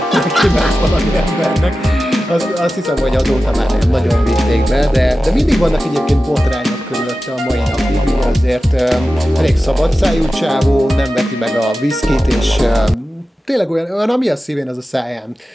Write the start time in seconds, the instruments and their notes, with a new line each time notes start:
Already playing: riser
0.02 tine electric piano A#3 C#4 F4 G4
0.14 tine electric piano A#3 C#4 F4 G4, closed hi-hat
0.22 closed hi-hat
0.30 tine electric piano A#3 C#4 F4 G4, closed hi-hat
0.36 closed hi-hat
0.42 wobble bass F1, tine electric piano G#3 C4 D#4 G4, kick, closed hi-hat, downlifter, maracas
0.51 closed hi-hat
0.58 closed hi-hat, maracas
0.71 cross-stick, maracas
0.87 kick, closed hi-hat, maracas
0.99 snare, closed hi-hat, maracas
1.14 maracas
1.27 tine electric piano G#3 C4 D#4 G4, maracas
1.44 tine electric piano G#3 C4 D#4 G4, closed hi-hat, maracas
1.56 kick, closed hi-hat, maracas
1.72 maracas
1.84 tine electric piano G#3 C4 D#4 G4, analog synth lead D#5, kick, maracas
2.00 closed hi-hat, maracas
2.12 snare, closed hi-hat, maracas
2.28 cross-stick
2.40 tine electric piano G#3 C4 D#4 G4, analog synth lead D#5, cross-stick, maracas
2.56 analog synth lead D#5, closed hi-hat, maracas
2.69 closed hi-hat, maracas
2.85 analog synth lead A#4, closed hi-hat, maracas
2.97 wobble bass D#1, analog synth lead A#4, cross-stick, maracas
3.13 kick, maracas
3.19 closed hi-hat
3.25 wobble bass G#1, snare, closed hi-hat, maracas
3.41 maracas
3.53 wobble bass F1, tine electric piano G#3 C4 D#4 F4, maracas
3.69 tine electric piano G#3 C4 D#4 G#4, closed hi-hat, maracas
3.81 wobble bass F2, kick, closed hi-hat, maracas
3.98 maracas
4.10 wobble bass G#1, analog synth lead G#4, kick, maracas
4.26 wobble bass C2, tine electric piano G#3 C4 D#4 G4, closed hi-hat, maracas
4.29 closed hi-hat
4.33 closed hi-hat
4.36 snare, closed hi-hat
4.39 closed hi-hat, maracas
4.66 wobble bass D#1, maracas
4.83 closed hi-hat, maracas
4.95 wobble bass D#1, kick, closed hi-hat, maracas
5.11 closed hi-hat, maracas
5.24 cross-stick, maracas
5.39 kick, closed hi-hat, maracas
5.51 snare, closed hi-hat, maracas
5.67 maracas
5.80 tine electric piano A#3 C#4 F4 G4, maracas
5.95 tine electric piano A#3 C#4 F4 G4, closed hi-hat, maracas
6.09 kick, closed hi-hat, maracas
6.24 maracas
6.36 tine electric piano A#3 C#4 F4 G4, analog synth lead D#5, kick, maracas
6.52 closed hi-hat, maracas
6.65 snare, closed hi-hat, maracas
6.81 cross-stick
6.93 tine electric piano A#3 C#4 F4 G4, analog synth lead D#5, cross-stick, maracas
7.09 analog synth lead D#5, closed hi-hat, maracas
7.22 closed hi-hat, maracas
7.38 analog synth lead F5, closed hi-hat, maracas
7.49 wobble bass C#2, analog synth lead F5, cross-stick, maracas
7.66 analog synth lead F5, kick, closed hi-hat, maracas
7.74 wobble bass G1, closed hi-hat, maracas
7.78 analog synth lead F5, snare, closed hi-hat
7.84 closed hi-hat
7.94 snare, maracas
8.06 wobble bass D#1, tine electric piano A#3 C#4 F4 G4, maracas
8.22 tine electric piano A#3 C#4 F4 A#4, closed hi-hat, maracas
8.35 kick, closed hi-hat, maracas
8.51 maracas
8.63 kick, maracas
8.79 closed hi-hat, maracas
8.87 closed hi-hat
8.91 wobble bass D#2, snare, closed hi-hat, maracas
8.97 closed hi-hat
9.07 tine electric piano A#3 C#4 F4 G4
9.20 maracas
9.36 closed hi-hat, maracas
9.48 wobble bass F1, kick, closed hi-hat, maracas
9.64 closed hi-hat, maracas
9.76 cross-stick, maracas
9.92 kick, closed hi-hat, maracas
9.99 closed hi-hat
10.04 snare, closed hi-hat, maracas
10.13 closed hi-hat
10.21 maracas
10.32 tine electric piano G#3 C4 D#4 G4, maracas
10.49 tine electric piano G#3 C4 D#4 G4, maracas
10.61 kick, closed hi-hat, maracas
10.79 maracas
10.90 tine electric piano G#3 C4 D#4 G4, analog synth lead D#5, kick, maracas
11.06 closed hi-hat, maracas
11.18 snare, closed hi-hat, maracas
11.26 cross-stick
11.46 tine electric piano G#3 C4 D#4 G4, analog synth lead D#5, cross-stick, maracas
11.62 analog synth lead D#5, closed hi-hat, maracas
11.74 closed hi-hat, maracas
11.90 analog synth lead A#4, closed hi-hat, maracas
12.03 wobble bass D#1, analog synth lead A#4, cross-stick, maracas
12.19 kick, closed hi-hat, maracas
12.31 wobble bass G#1, snare, closed hi-hat, maracas
12.47 maracas
12.59 wobble bass F1, tine electric piano G#3 C4 D#4 F4, maracas
12.75 tine electric piano G#3 C4 D#4 G#4, closed hi-hat, maracas
12.87 wobble bass F2, kick, closed hi-hat, maracas